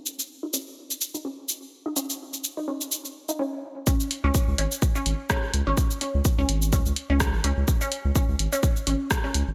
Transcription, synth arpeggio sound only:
0.43 D#4
0.54 C#4
1.14 D#4
1.25 C#4
1.86 D#4
1.96 C#4
2.57 D#4
2.68 C#4
3.29 D#4
3.39 C#4
3.87 C#4
4.24 C#4
4.58 C#4
4.95 C#4
5.30 C#4
5.67 C#4
6.01 C#4
6.38 C#4
6.73 C#4
7.10 C#4
7.44 C#4
7.81 C#4
8.15 C#4
8.53 C#4
8.87 C#4
9.24 C#4

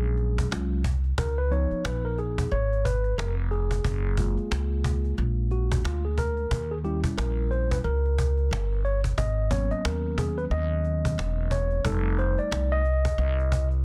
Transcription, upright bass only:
Already playing: A#1
0.51 C2
1.18 C#2
1.71 muted upright bass stroke
1.85 A#1
2.52 G#1
3.18 F1
3.84 F#1
4.38 muted upright bass stroke
4.51 C#2
5.18 A#1
5.85 D2
6.51 D#2
7.04 muted upright bass stroke
7.18 A#1
7.84 C#2
8.51 G1
9.18 G#1
9.71 muted upright bass stroke
9.85 D#2
10.51 D#2
11.18 E1
11.85 F1
12.38 muted upright bass stroke
12.51 C2
13.18 C2

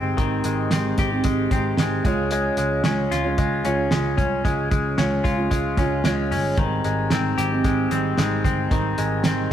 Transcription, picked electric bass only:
Already playing: G1
0.18 G#1
0.44 G#1
0.70 G#1
0.98 G#1
1.25 G#1
1.51 G#1
1.77 G#1
2.04 C#2
2.57 C#2
2.84 C#2
3.11 C#2
3.38 C#2
3.65 C#2
3.92 C#2
4.18 C2
4.44 C#2
4.71 C#2
4.97 C#2
5.24 C#2
5.51 C#2
5.77 C#2
6.05 C#2
6.31 G1
6.58 G#1
6.85 G#1
7.11 G#1
7.38 G#1
7.64 G#1
7.91 G#1
8.18 G#1
8.44 G1
8.71 G#1
8.98 G#1
9.24 G#1

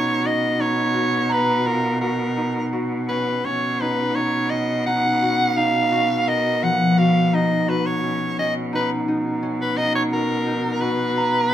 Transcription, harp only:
Already playing: C#4 D#4 F#4
0.24 F#4
0.59 D#4
0.94 F#4
1.29 A#5
1.65 F4
2.01 F#4
2.37 D#4
2.73 F#4
3.09 C#4
3.44 C#4
3.81 D#4
4.16 D#4
4.51 C#4
4.87 D#4
5.22 F#4
5.57 D#4
5.92 F#4
6.27 A#4
6.63 F3
6.97 F#4
7.33 D#4
7.68 F#4
8.03 C#4
8.38 C#4
8.73 D#4
9.08 D#4
9.43 C#4
9.77 D#4
10.13 F#4
10.47 D#4
10.82 F#4
11.17 A#5

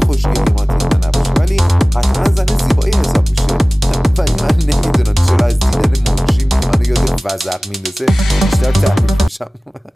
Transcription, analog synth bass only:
0.24 G1
0.35 G1
0.69 F1
0.80 F1
1.14 F1
1.25 F1
1.58 F2
1.70 F2
2.03 C2
2.14 F1
2.48 F1
2.59 F1
2.93 C2
3.04 F1
3.38 F1
3.49 F1
3.82 F1
3.94 F1
4.27 D#1
4.38 D#1
4.72 F1
4.83 F1
5.17 F2
5.28 F2
5.61 C2
5.73 F1
6.06 F1
6.18 F1
6.51 C2
6.62 F1
6.96 F1
7.07 F1
8.30 G1
8.41 G1
8.75 G2
8.86 G2
9.20 D2

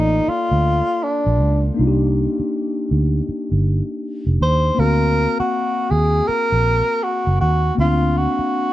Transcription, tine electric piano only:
Already playing: A#3 F4 A4 D5
1.74 A#3 D4
1.79 D#4 F4
1.87 G4
4.75 A#3 C4
4.79 F#4 F5
7.75 A#3 C4
7.79 D4 F5

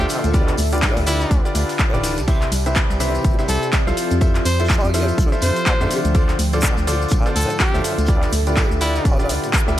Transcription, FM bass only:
0.00 D2
0.24 D2
0.58 D2
0.97 D2
1.31 D2
1.55 D2
1.94 D1
2.18 C2
2.52 C2
2.90 C2
3.24 G1
3.49 C2
3.87 C2
4.11 F2
4.46 F2
4.84 F2
5.18 C2
5.42 F2
5.81 F2
6.05 D2
6.39 D2
6.78 D2
7.12 C2
7.36 D2
7.74 D2
7.98 D2
8.32 D2
8.71 D2
9.05 D1
9.29 D2
9.68 D2

